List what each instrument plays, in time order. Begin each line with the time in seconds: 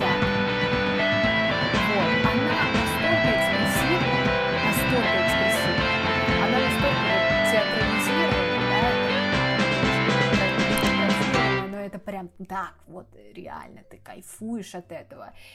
Already playing: picked electric bass G1, distorted electric guitar G2 D3, clean electric guitar G3 B3 D4 A4
0.00 lead electric guitar B4
0.09 floor tom
0.21 picked electric bass G1, distorted electric guitar G2 D3, clean electric guitar G3 B3 D4 A4, kick, floor tom
0.35 mid tom
0.46 picked electric bass B1, distorted electric guitar G2 D3, clean electric guitar G3 B3 D4 A4, lead electric guitar B4
0.61 floor tom
0.71 picked electric bass G1, distorted electric guitar G2 D3, clean electric guitar G3 B3 D4 A4, kick
0.86 floor tom
0.97 picked electric bass G#1, distorted electric guitar G2 D3, clean electric guitar G3 B3 D4 A4, lead electric guitar E5
1.12 mid tom
1.23 picked electric bass A1, clean electric guitar A2 A3 C4 E4 B4, distorted electric guitar E3, kick, floor tom
1.48 picked electric bass A1, clean electric guitar A2 A3 C4 E4 B4, distorted electric guitar E3, lead electric guitar D5, floor tom
1.61 floor tom
1.73 picked electric bass A1, clean electric guitar A2 A3 C4 E4 B4, distorted electric guitar E3, lead electric guitar C5, kick, snare
1.98 picked electric bass A1, clean electric guitar A2 A3 C4 E4 B4, distorted electric guitar E3, floor tom
2.03 lead electric guitar B4
2.12 floor tom
2.23 picked electric bass A1, clean electric guitar A2 A3 C4 E4 B4, distorted electric guitar E3, kick, floor tom
2.37 mid tom
2.48 picked electric bass A1, clean electric guitar A2 A3 C4 E4 B4, distorted electric guitar E3, lead electric guitar C5, mid tom
2.62 floor tom
2.74 picked electric bass E2, clean electric guitar A2 A3 C4 E4 B4, distorted electric guitar E3, kick, snare, mid tom
2.86 floor tom
2.99 picked electric bass A1, clean electric guitar A2 A3 C4 E4 B4, distorted electric guitar E3
3.04 lead electric guitar E5
3.12 mid tom
3.23 picked electric bass C2, clean electric guitar C3 E3 G3 C4 E4 B4, kick, floor tom
3.49 picked electric bass G2, clean electric guitar C3 E3 G3 C4 E4 B4
3.53 lead electric guitar D5
3.62 floor tom
3.75 picked electric bass C2, clean electric guitar C3 E3 G3 C4 E4 B4, kick
3.81 lead electric guitar C5
4.00 picked electric bass C2, clean electric guitar C3 E3 G3 C4 E4 B4, floor tom
4.05 lead electric guitar B4
4.13 floor tom
4.25 picked electric bass C2, clean electric guitar C3 E3 G3 C4 E4 B4, kick, floor tom
4.50 picked electric bass E2, clean electric guitar C3 E3 G3 C4 E4 B4
4.57 lead electric guitar C5
4.63 floor tom
4.76 picked electric bass C2, clean electric guitar C3 E3 G3 C4 E4 B4, kick
4.88 floor tom
5.01 picked electric bass F1, clean electric guitar F3 A3 C4 E4 A4, distorted electric guitar F4
5.06 lead electric guitar E5
5.27 picked electric bass F1, clean electric guitar F3 A3 C4 E4 A4, distorted electric guitar F4, kick, floor tom
5.52 picked electric bass F1, clean electric guitar F3 A3 C4 E4 A4, distorted electric guitar F4, lead electric guitar D5
5.65 floor tom
5.78 picked electric bass F1, clean electric guitar F3 A3 C4 E4 A4, distorted electric guitar F4, lead electric guitar C5, kick
6.02 picked electric bass F1, clean electric guitar F3 A3 C4 E4 A4, distorted electric guitar F4, floor tom
6.09 lead electric guitar A4
6.15 floor tom
6.28 picked electric bass F1, clean electric guitar F3 A3 C4 E4 A4, distorted electric guitar F4, kick, floor tom
6.53 picked electric bass F1, clean electric guitar F3 A3 C4 E4 A4, distorted electric guitar F4
6.58 lead electric guitar C5
6.67 floor tom
6.79 picked electric bass C2, clean electric guitar F3 A3 C4 E4 A4, distorted electric guitar F4, kick
6.92 floor tom
7.05 picked electric bass A1, clean electric guitar F3 A3 C4 E4 A4, distorted electric guitar F4
7.09 lead electric guitar E5
7.30 picked electric bass G1, distorted electric guitar G2 D3, clean electric guitar G3 B3 D4 A4, kick
7.55 picked electric bass D2, distorted electric guitar G2 D3, clean electric guitar G3 B3 D4 A4
7.59 lead electric guitar D5
7.80 picked electric bass G1, distorted electric guitar G2 D3, clean electric guitar G3 B3 D4 A4, kick
7.86 lead electric guitar C5
8.05 picked electric bass G1, distorted electric guitar G2 D3, clean electric guitar G3 B3 D4 A4, lead electric guitar B4
8.31 picked electric bass G1, distorted electric guitar G2 D3, clean electric guitar G3 B3 D4 A4, kick
8.55 picked electric bass B1, distorted electric guitar G2 D3, clean electric guitar G3 B3 D4 A4
8.61 lead electric guitar B4
8.81 picked electric bass G1, distorted electric guitar G2 D3, clean electric guitar G3 B3 D4 A4, kick
9.06 picked electric bass G1, distorted electric guitar G2 D3, clean electric guitar G3 B3 D4 A4
9.10 lead electric guitar D5
9.32 picked electric bass C2, clean electric guitar C3 E3 G3 C4 E4 C5, kick, snare
9.57 picked electric bass C2, clean electric guitar C3 E3 G3 C4 E4 C5, lead electric guitar C5, snare
9.71 snare
9.82 picked electric bass C2, clean electric guitar C3 E3 G3 C4 E4 C5, lead electric guitar A4, kick, snare
10.08 picked electric bass C2, clean electric guitar C3 E3 G3 C4 E4 C5, lead electric guitar B4, snare
10.20 snare
10.33 picked electric bass C2, clean electric guitar C3 E3 G3 C4 E4 C5, lead electric guitar C5, kick, snare
10.58 picked electric bass C2, clean electric guitar C3 E3 G3 C4 E4 C5, snare
10.70 snare
10.83 picked electric bass G2, clean electric guitar C3 E3 G3 C4 E4 C5, kick, snare
11.08 picked electric bass C2, clean electric guitar C3 E3 G3 C4 E4 C5, snare
11.21 snare
11.33 picked electric bass C2, clean electric guitar C3 E3 G3 C4 E4 C5, lead electric guitar G4, kick, ride bell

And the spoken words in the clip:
театра. Вот, она настолько экспрессивная, настолько экспрессивная, она настолько вот театрализированная, да, там то, тоже гипертрофированная, но это прям так вот реально ты кайфуешь от этого